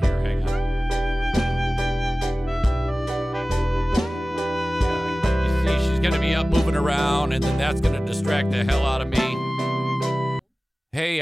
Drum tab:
HH |xxxxxxxxxxxx|xxxxxxxxxxxx|
SD |---o-----o--|---o-o---o--|
BD |o-----o----o|o-----o-----|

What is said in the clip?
here. Hang on. Yeah, I, you see, she's going to be up moving around, and then that's going to distract the hell out of me. Hey,